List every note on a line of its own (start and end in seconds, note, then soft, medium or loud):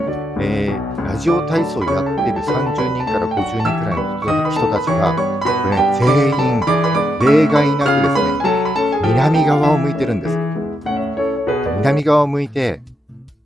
0.06 0.31 D3 medium
0.06 1.11 F#4 soft
0.06 1.11 A4 soft
0.06 0.98 D5 medium
0.36 0.58 C#2 medium
0.36 0.59 C#3 medium
0.68 0.90 B1 medium
0.68 0.89 B2 medium
0.98 1.20 C#2 medium
0.98 1.20 C#3 medium
1.27 1.52 D3 medium
1.27 1.44 F#4 medium
1.27 1.50 D5 medium
1.27 1.47 D6 medium
1.53 1.73 F#3 medium
1.53 1.58 B5 medium
1.58 1.74 A3 medium
1.58 1.74 D4 soft
1.58 1.80 A4 medium
1.58 1.77 A5 medium
1.81 1.87 B5 medium
1.86 2.12 C#3 medium
1.86 2.04 C#5 medium
1.86 2.02 C#6 medium
2.06 2.17 A4 medium
2.06 2.15 A5 medium
2.17 2.33 G3 soft
2.17 2.33 A3 soft
2.17 2.34 E4 medium
2.17 2.34 G4 medium
2.17 2.32 G5 medium
2.36 2.47 A4 medium
2.36 2.45 A5 medium
2.47 2.72 D3 medium
2.47 2.65 F#4 medium
2.47 2.64 B4 medium
2.47 2.62 B5 medium
2.66 2.77 A4 medium
2.66 2.75 A5 medium
2.77 2.94 F#3 soft
2.77 2.93 D4 soft
2.77 3.00 B4 medium
2.77 2.98 B5 medium
3.00 3.06 A5 medium
3.07 3.32 A2 medium
3.07 3.30 A4 medium
3.07 3.27 A5 loud
3.31 3.36 G5 medium
3.37 3.53 F#3 soft
3.37 3.53 D4 soft
3.37 3.59 F#4 medium
3.37 3.57 F#5 medium
3.60 3.66 A5 medium
3.65 3.90 E3 medium
3.65 3.82 G4 medium
3.65 3.88 E5 medium
3.65 3.86 E6 loud
3.91 3.97 C#6 medium
3.96 4.13 G3 medium
3.96 4.13 B3 medium
3.96 4.13 D4 medium
3.96 4.19 B4 medium
3.96 4.17 B5 medium
4.22 4.27 C#6 medium
4.27 4.52 D#3 medium
4.27 4.44 D#5 medium
4.27 4.42 D#6 loud
4.45 4.56 B4 medium
4.45 4.55 B5 medium
4.56 4.72 A3 soft
4.56 4.73 B3 medium
4.56 4.73 D#4 medium
4.56 4.73 A4 medium
4.56 4.71 A5 loud
4.76 4.86 B4 medium
4.76 4.85 B5 medium
4.87 5.12 E3 medium
4.87 5.04 G4 medium
4.87 5.04 C#5 medium
4.87 5.02 C#6 loud
5.06 5.17 B4 medium
5.06 5.15 B5 medium
5.17 5.33 G3 medium
5.17 5.33 B3 medium
5.17 5.33 D4 medium
5.17 5.39 C#5 medium
5.17 5.37 C#6 loud
5.41 5.71 B2 medium
5.41 5.45 B5 medium
5.46 5.69 B4 medium
5.46 5.66 B5 loud
5.72 5.77 A5 medium
5.77 5.93 G3 medium
5.77 5.93 B3 medium
5.77 5.94 D4 medium
5.77 5.99 G4 medium
5.77 5.97 G5 loud
6.02 6.07 B5 medium
6.06 6.31 D3 loud
6.06 6.29 D5 medium
6.06 6.27 D6 loud
6.32 6.37 B5 medium
6.38 6.54 F#3 medium
6.38 6.54 B3 medium
6.38 6.54 D4 medium
6.38 6.60 A4 medium
6.38 6.58 A5 loud
6.62 6.67 B5 loud
6.67 6.92 E3 loud
6.67 6.84 G#4 medium
6.67 6.84 D5 loud
6.67 6.82 D6 loud
6.84 6.95 B4 medium
6.84 6.94 B5 loud
6.95 7.11 G#3 medium
6.95 7.12 B3 medium
6.95 7.12 D4 medium
6.95 7.18 D5 medium
6.95 7.15 D6 loud
7.20 7.26 C#6 loud
7.25 7.51 A2 loud
7.25 7.44 C#4 medium
7.25 7.49 E5 medium
7.25 7.46 E6 loud
7.50 7.56 C#6 medium
7.55 7.71 A3 medium
7.55 7.72 C#4 medium
7.55 7.78 B4 medium
7.55 7.76 B5 loud
7.81 7.86 C#6 loud
7.86 8.11 C#3 loud
7.86 8.03 F4 medium
7.86 8.03 F5 loud
7.86 8.01 F6 loud
8.04 8.16 C#5 medium
8.04 8.14 C#6 medium
8.15 8.32 G#3 medium
8.15 8.32 B3 medium
8.15 8.32 C#4 medium
8.15 8.38 B4 medium
8.15 8.36 B5 loud
8.40 8.70 F#3 loud
8.40 8.46 G#5 medium
8.45 8.64 A4 medium
8.45 8.62 A5 loud
8.65 8.74 B5 medium
8.75 8.92 A3 medium
8.75 8.92 C#4 medium
8.75 8.93 A4 medium
8.75 8.91 A5 loud
8.92 9.05 G#4 medium
8.92 9.03 G#5 medium
9.03 9.30 F3 loud
9.03 9.22 G4 medium
9.03 9.21 A4 medium
9.03 9.19 G5 loud
9.21 9.34 A4 medium
9.21 9.32 A5 medium
9.33 9.50 A3 soft
9.33 9.51 C4 medium
9.33 9.51 D#4 medium
9.33 9.52 G4 medium
9.33 9.50 G5 loud
9.51 9.64 F4 medium
9.51 9.62 F5 medium
9.63 9.89 E3 medium
9.63 9.94 E4 medium
9.63 10.41 E5 medium
9.95 10.11 A3 soft
9.95 10.12 C#4 soft
9.95 10.12 E4 medium
10.25 10.50 E3 medium
10.25 10.42 G#4 medium
10.55 10.71 G#3 soft
10.55 10.72 B3 soft
10.55 10.72 E4 medium
10.86 11.11 A2 medium
10.86 11.03 C#4 soft
10.86 10.95 F#5 medium
10.96 11.15 C#5 soft
10.96 11.13 E5 medium
11.16 11.32 A3 soft
11.16 11.33 C#4 soft
11.16 11.33 E4 soft
11.16 11.34 A4 medium
11.16 11.31 C#5 medium
11.36 11.46 A4 soft
11.36 11.45 C#5 medium
11.47 11.72 B2 medium
11.47 11.64 G#4 medium
11.47 11.62 B4 medium
11.66 11.85 B4 soft
11.66 11.82 D5 medium
11.76 11.92 G#3 soft
11.76 11.93 B3 soft
11.76 11.93 E4 soft
11.86 11.99 A4 medium
11.86 11.99 C#5 medium